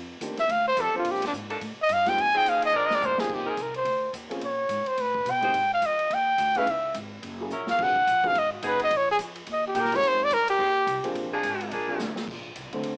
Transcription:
Already playing: upright bass F2
0.20 upright bass D#2, grand piano D#3 A3 C4 D4 G4, kick, hi-hat pedal, ride
0.37 trumpet E5, snare, ride
0.49 upright bass D2, trumpet F5, kick, ride
0.68 trumpet C5
0.77 upright bass F2, saxophone section G3 D4 A4, kick, hi-hat pedal, ride
0.81 trumpet A4
0.94 grand piano F3 A#3 C4 D4 C5, muted upright bass stroke
0.98 trumpet F4
1.04 upright bass A#2, kick, ride
1.11 trumpet G4, snare
1.22 snare, ride
1.27 trumpet D4
1.33 upright bass G#2, kick, hi-hat pedal
1.49 saxophone section F3 A#3 D4 A4, ride
1.61 upright bass A2, kick, ride
1.77 muted upright bass stroke
1.82 trumpet D#5
1.89 upright bass G2, kick, hi-hat pedal, ride
1.93 trumpet F5
2.05 grand piano F3 G#3 C4 D#4 G4, trumpet G5, snare, ride
2.17 upright bass F2, kick, ride
2.21 trumpet G#5
2.33 saxophone section F3 C4 D#4 G#4
2.37 trumpet G5
2.45 upright bass D#2, trumpet F5, kick, hi-hat pedal, ride
2.62 trumpet D#5, ride
2.72 upright bass A#1, saxophone section G#3 C4 D4 A#4
2.77 trumpet D5
2.86 trumpet D#5
2.90 snare
2.95 trumpet D5
3.00 upright bass D2, floor tom, hi-hat pedal
3.05 trumpet C5
3.17 grand piano F3 A#3 C4 D#4 G4, trumpet G#4, snare
3.30 upright bass D#2, kick, crash
3.34 trumpet G4
3.45 saxophone section G3 C4 D#4 A#4
3.49 trumpet G#4
3.57 upright bass C2, kick, hi-hat pedal, ride
3.62 trumpet A#4
3.74 trumpet C5, ride
3.85 upright bass D2, kick, ride
4.13 upright bass D#2, kick, hi-hat pedal, ride
4.29 grand piano F3 A#3 C4 C#4 G#4, ride
4.41 upright bass A#2, trumpet C#5, kick, ride
4.69 upright bass G#2, kick, hi-hat pedal, ride
4.86 trumpet C5, muted upright bass stroke, ride
4.97 upright bass A2, trumpet B4, kick, ride
5.14 kick
5.25 upright bass B2, kick, hi-hat pedal, ride
5.31 trumpet G5
5.41 grand piano G#3 A#3 C4 D#4 G4, saxophone section G#3 D#4 G4 C5, ride
5.53 upright bass G#2, kick, ride
5.74 trumpet F5
5.82 upright bass F2, kick, hi-hat pedal, ride
5.86 trumpet D#5
5.99 ride
6.10 upright bass D#2, trumpet G5, kick, ride
6.38 upright bass D2, kick, hi-hat pedal, ride
6.55 grand piano E3 B3 C#4 D#4 G#4, saxophone section G#3 C#4 E4 B4, trumpet F5, ride
6.66 upright bass C#2, kick, ride
6.71 trumpet E5
6.94 upright bass G#1, kick, hi-hat pedal, ride
7.22 upright bass F#1, kick, ride
7.40 grand piano F#3 A#3 C#4 E4 G#4
7.50 upright bass A#1, saxophone section F#3 C#4 E4 A#4, hi-hat pedal
7.67 trumpet F5, snare
7.78 upright bass B1, grand piano F#3 B3 C#4 D#4 G#4, kick, crash
7.83 trumpet F#5
7.96 kick
8.07 upright bass A#1, kick, hi-hat pedal, ride
8.24 grand piano F#3 B3 C#4 D#4 G#4, trumpet F5, kick, ride
8.35 upright bass G#1, kick, ride
8.39 trumpet D#5
8.53 trumpet F#4
8.62 upright bass F#1, saxophone section F#3 B3 D#4 G#4, kick, hi-hat pedal, ride
8.67 trumpet B4
8.79 ride
8.84 trumpet D#5
8.91 upright bass A#1, kick, ride
8.97 trumpet C#5
9.11 trumpet G#4
9.19 upright bass F2, kick, hi-hat pedal, ride
9.35 ride
9.47 upright bass D#2, kick, ride
9.53 trumpet D#5
9.68 trumpet G4
9.75 upright bass A#2, saxophone section D#3 A#3 G4, kick, hi-hat pedal, ride
9.81 trumpet A#4, snare
9.92 grand piano G#3 A#3 C4 D#4 G4, trumpet C#5, snare, ride
10.03 upright bass G#2, kick, ride
10.08 trumpet C5
10.13 upright bass G2
10.21 upright bass D#2, trumpet D5
10.31 upright bass G2, trumpet A#4, kick, hi-hat pedal, ride
10.48 trumpet G4, ride
10.57 upright bass D#2, saxophone section D#3 G#3 C4 G4, kick
10.87 upright bass C2, kick, hi-hat pedal, ride
11.03 grand piano F3 A#3 C4 D4 G#4, ride
11.14 upright bass A#1, kick, ride
11.32 saxophone section F3 A#3 D4 G#4
11.43 upright bass G#1, kick, hi-hat pedal, ride
11.60 ride
11.71 upright bass A#1, saxophone section F3 A#3 D4 G#4, kick, ride
11.87 grand piano F3 A#3 C4 D4 G#4
11.99 upright bass D2, snare, hi-hat pedal
12.16 snare
12.27 upright bass A#1, kick, crash
12.56 upright bass C2, kick, hi-hat pedal, ride
12.66 upright bass A#1
12.73 upright bass A1, grand piano D3 A3 C4, ride
12.83 upright bass D2, kick, ride

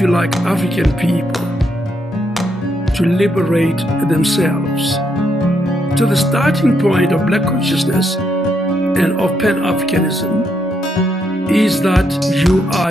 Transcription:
Already playing: steel-string acoustic guitar A#2
0.07 steel-string acoustic guitar C#4
0.32 steel-string acoustic guitar F3, clap
0.57 steel-string acoustic guitar C4
0.83 steel-string acoustic guitar A#2, kick
1.09 steel-string acoustic guitar C#4
1.34 steel-string acoustic guitar F3, clap
1.60 steel-string acoustic guitar A#2, kick
1.86 steel-string acoustic guitar A#2
2.12 steel-string acoustic guitar G#3
2.37 steel-string acoustic guitar F#3, clap
2.61 steel-string acoustic guitar C#4
2.86 steel-string acoustic guitar A#2, kick
3.13 steel-string acoustic guitar G#3
3.37 steel-string acoustic guitar F#3
3.63 steel-string acoustic guitar G#4
3.88 steel-string acoustic guitar C#3
4.15 steel-string acoustic guitar G#3
4.40 steel-string acoustic guitar F3
4.65 steel-string acoustic guitar C#4
4.90 steel-string acoustic guitar C#3
5.16 steel-string acoustic guitar G#3
5.40 steel-string acoustic guitar F3
5.66 steel-string acoustic guitar C#4
5.90 steel-string acoustic guitar C#3
6.16 steel-string acoustic guitar G#3
6.42 steel-string acoustic guitar F3
6.68 steel-string acoustic guitar C#4
6.93 steel-string acoustic guitar C#3
7.18 steel-string acoustic guitar G#3
7.43 steel-string acoustic guitar F3
7.69 steel-string acoustic guitar C#4
7.92 steel-string acoustic guitar F#3
8.18 steel-string acoustic guitar C#4
8.44 steel-string acoustic guitar C#4
8.69 steel-string acoustic guitar D#4
8.95 steel-string acoustic guitar F#3
9.19 steel-string acoustic guitar C#4
9.44 steel-string acoustic guitar C#4
9.71 steel-string acoustic guitar D#4
9.95 steel-string acoustic guitar F#3
10.20 steel-string acoustic guitar C#4
10.45 steel-string acoustic guitar C#4
10.71 steel-string acoustic guitar C#4
10.83 steel-string acoustic guitar D#4
10.95 steel-string acoustic guitar F#3
11.21 steel-string acoustic guitar C#4
11.46 steel-string acoustic guitar C#4
11.72 steel-string acoustic guitar D#4
11.96 steel-string acoustic guitar C#3, kick
12.21 steel-string acoustic guitar C#4, tambourine
12.46 steel-string acoustic guitar G#3, kick, clap
12.72 steel-string acoustic guitar F4, tambourine

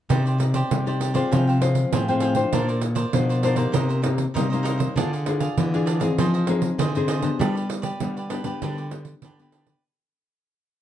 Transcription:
0.09 nylon-string guitar C3 C4 D#4 G4 D5, cavaquinho D#4 G4 C5 D5, pandeiro
0.26 cavaquinho G4 C5 D5, pandeiro
0.38 nylon-string guitar D#4 G4 D5, muted cavaquinho stroke, pandeiro
0.54 cavaquinho G4 C5 D5, pandeiro
0.71 nylon-string guitar C3 G3, pandeiro
0.86 nylon-string guitar D#4 G4 D5, cavaquinho G4 C5 D5, pandeiro
1.00 cavaquinho D#4 G4 C5 D5, pandeiro
1.14 nylon-string guitar C4 F4 G#4 C5, cavaquinho G4 C5 D5, pandeiro
1.31 nylon-string guitar C3 F3, cavaquinho G#4 C5 F5 G5, pandeiro
1.47 cavaquinho C5 F5 G5, pandeiro
1.61 nylon-string guitar C4 F4 G#4 C5, muted cavaquinho stroke, pandeiro
1.75 pandeiro
1.92 nylon-string guitar A2 F3, cavaquinho G#4 C5 F5 G5, pandeiro
2.08 nylon-string guitar C4 F4 G#4 C5, cavaquinho C5 F5 G5, pandeiro
2.20 cavaquinho G#4 C5 F5 G5, pandeiro
2.35 nylon-string guitar D4 F4 C5, cavaquinho C5 F5 G5, pandeiro
2.53 nylon-string guitar A#2 A#3, cavaquinho D4 A#4 C5 D5, pandeiro
2.68 cavaquinho A#4 C5 D5, pandeiro
2.81 muted cavaquinho stroke, pandeiro
2.95 cavaquinho A#4 C5 D5, pandeiro
3.13 nylon-string guitar B2 F3 D4 F4 C5, pandeiro
3.29 cavaquinho A#4 C5 D5, pandeiro
3.43 cavaquinho D4 A#4 C5 D5, nylon-string guitar D4 F4 C5, pandeiro
3.56 nylon-string guitar A#3 D#4 G4, cavaquinho A#4 C5 D5, pandeiro
3.72 nylon-string guitar C3, cavaquinho D#4 A#4 C5 D#5, pandeiro
3.89 cavaquinho A#4 C5 D#5, pandeiro
4.02 nylon-string guitar A#3 D#4 G4, muted cavaquinho stroke, pandeiro
4.18 pandeiro
4.34 nylon-string guitar C3 G3 A#3 D#4 G4, cavaquinho D#4 A#4 C5 D#5, pandeiro
4.50 nylon-string guitar A#3, cavaquinho A#4 C5 D#5, pandeiro
4.54 nylon-string guitar D#4 G4
4.63 cavaquinho D#4 A#4 C5 D#5, pandeiro
4.78 cavaquinho A#4 C5 D#5, pandeiro
4.96 nylon-string guitar D3 D4 F4 G#4, cavaquinho D4 G#4 D5 F5, pandeiro
5.13 cavaquinho G#4 D5 F5, pandeiro
5.26 nylon-string guitar D4 F4 G#4, muted cavaquinho stroke, pandeiro
5.40 cavaquinho G#4 D5 F5, pandeiro
5.58 nylon-string guitar D3 E3, pandeiro
5.74 nylon-string guitar D4 F4 G#4, cavaquinho G#4 D5 F5, pandeiro
5.86 cavaquinho D4 G#4 D5 F5, pandeiro
6.00 nylon-string guitar C4 D#4 G#4, cavaquinho G#4 D5 F5, pandeiro
6.18 nylon-string guitar F3, cavaquinho F4 G#4 C5 D#5, pandeiro
6.34 cavaquinho G#4 C5 D#5, pandeiro
6.47 nylon-string guitar C4 D#4 G#4, muted cavaquinho stroke, pandeiro
6.62 pandeiro
6.78 nylon-string guitar C3 D3, cavaquinho F4 G#4 C5 D#5, pandeiro
6.95 nylon-string guitar C4 D#4 G#4, cavaquinho G#4 C5 D#5, pandeiro
7.08 cavaquinho F4 G#4 C5 D#5, pandeiro
7.22 nylon-string guitar B3 D4 G4, cavaquinho G#4 C5 D#5, pandeiro
7.39 nylon-string guitar G3, cavaquinho D4 G4 B4 D5, pandeiro
7.55 cavaquinho G4 B4 D5, pandeiro
7.69 muted cavaquinho stroke, pandeiro
7.82 cavaquinho G4 B4 D5, pandeiro
8.00 nylon-string guitar D3 G3 B3 D4 G4, pandeiro
8.17 cavaquinho G4 B4 D5, pandeiro
8.30 nylon-string guitar B3 D4 G4, cavaquinho D4 G4 B4 D5, pandeiro
8.44 nylon-string guitar B3 D4 G4, cavaquinho G4 B4 D5, pandeiro
8.62 nylon-string guitar D3 G3, cavaquinho D4 G4 B4 D5, pandeiro
8.78 cavaquinho G4 B4 D5, pandeiro
8.91 nylon-string guitar B3 D4 G4, muted cavaquinho stroke, pandeiro
9.05 pandeiro
9.22 nylon-string guitar D3, cavaquinho D4 G4 B4 D5, pandeiro
9.39 nylon-string guitar B3 D4 G4, cavaquinho G4 B4 D5, pandeiro
9.52 cavaquinho D4 G4 B4 D5, pandeiro
9.67 cavaquinho G4 B4 D5, pandeiro

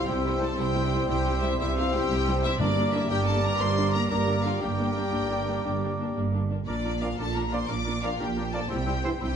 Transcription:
Already playing: trombone section G2 G3, french horn section C4 E4, trumpet C5
0.07 double bass section C2, cello section C3, viola section G3 E4, clarinet G4, violin section G4 G5, cor anglais C5, flute E6
0.24 viola section G3 E4
0.40 viola section G3 E4, violin section A4 A5
0.57 double bass section C2, cello section C3, viola section G3 E4, violin section G4 G5, clarinet G4, cor anglais C5, flute E6
0.74 viola section G3 E4
0.92 viola section G3 E4
1.08 double bass section C2, cello section C3, viola section G3 E4, violin section G4 G5, clarinet G4, cor anglais C5, flute E6
1.26 viola section G3 E4
1.42 viola section G3 E4, violin section E4 E5
1.58 double bass section C2, cello section C3, viola section G3 E4, violin section E4 E5, clarinet G4, cor anglais C5, flute E6
1.76 viola section G3 E4, violin section F4 F5
1.92 viola section G3 E4, violin section G4 G5
2.09 double bass section C2, cello section C3, viola section G3 E4
2.27 viola section G3 E4
2.43 viola section G3 E4, violin section E4 E5
2.58 double bass section G1, trombone section G2 G3, timpani G2, cello section G2, french horn section A#3 D4, viola section A#3 D4, violin section D4 D5, clarinet G4, cor anglais A#4, trumpet D5, flute D6
2.77 viola section A#3 D4
2.93 viola section A#3 D4, violin section E4 E5
3.09 double bass section G1, cello section G2, trombone section G2 G3, french horn section A#3 D4, viola section A#3 D4, violin section G4 G5, clarinet G4, cor anglais A#4, trumpet D5, flute D6
3.26 viola section A#3 D4, violin section A4 A5
3.42 viola section A#3 D4, violin section A#4 A#5
3.59 double bass section G1, cello section G2, viola section A#3 D4, violin section C5 C6
3.76 viola section A#3 D4
3.92 viola section A#3 D4, violin section A#4 A#5
4.09 double bass section G1, cello section G2, trombone section G2 G3, viola section A#3 D4, french horn section A#3 D4, clarinet G4, violin section A#4 A#5, cor anglais A#4, trumpet D5, flute D6
4.26 viola section A#3 D4
4.43 viola section A#3 D4, violin section F4 F5
4.61 double bass section G1, cello section G2, trombone section G2 G3, viola section A#3 D4, french horn section A#3 D4, violin section G4 G5, clarinet G4, cor anglais A#4, trumpet D5, flute D6
4.78 viola section A#3 D4
4.95 viola section A#3 D4
5.12 double bass section G1, cello section G2, viola section A#3 D4
5.29 viola section A#3 D4
5.47 viola section A#3 D4
5.64 double bass section G1, cello section G2, viola section A#3 D4
5.82 viola section A#3 D4
5.99 viola section A#3 D4
6.16 double bass section G1, cello section G2, viola section A#3 D4
6.33 viola section A#3 D4
6.49 viola section A#3 D4
6.66 double bass section A#1, cello section A#2, viola section A#3 D4, violin section D4 D5, clarinet F4, cor anglais A#4, flute D6
6.84 viola section A#3 D4, clarinet F4, cor anglais A#4, flute D6
7.01 trombone section A#2 F3, french horn section A#3 D4, viola section A#3 D4, clarinet F4, violin section F4 F5, cor anglais A#4, trumpet D5, flute D6
7.17 double bass section A#1, cello section A#2, viola section A#3 D4, clarinet F4, violin section A4 A5, cor anglais A#4, flute D6
7.34 viola section A#3 D4, clarinet F4, cor anglais A#4, violin section A#4 A#5, flute D6
7.50 trombone section A#2 F3, viola section A#3 D4, french horn section A#3 D4, clarinet F4, cor anglais A#4, violin section C5 C6, trumpet D5
7.55 flute D6
7.68 double bass section A#1, cello section A#2, viola section A#3 D4, clarinet F4, cor anglais A#4, violin section D5 D6, flute D6
7.85 viola section A#3 D4, clarinet F4, cor anglais A#4, flute D6
8.02 trombone section A#2 F3, viola section A#3 D4, french horn section A#3 D4, clarinet F4, violin section F4 F5, cor anglais A#4, trumpet D5, flute D6
8.19 double bass section A#1, cello section A#2, viola section A#3 D4, clarinet F4, violin section G4 G5, cor anglais A#4, flute D6
8.36 viola section A#3 D4, clarinet F4, cor anglais A#4, flute D6
8.53 trombone section A#2 F3, french horn section A#3 D4, viola section A#3 D4, clarinet F4, violin section A4 A5, cor anglais A#4, trumpet D5, flute D6
8.68 double bass section C2, cello section C3, viola section G3 E4, clarinet E4, violin section G4 G5, cor anglais C5, flute E6
8.86 viola section G3 E4, clarinet E4, cor anglais C5, flute E6
9.03 trombone section G2 E3, viola section G3 E4, french horn section C4 E4, clarinet E4, trumpet C5, cor anglais C5, flute E6
9.19 double bass section C2, cello section C3, viola section G3 E4, clarinet E4, violin section G4 G5, cor anglais C5, flute E6

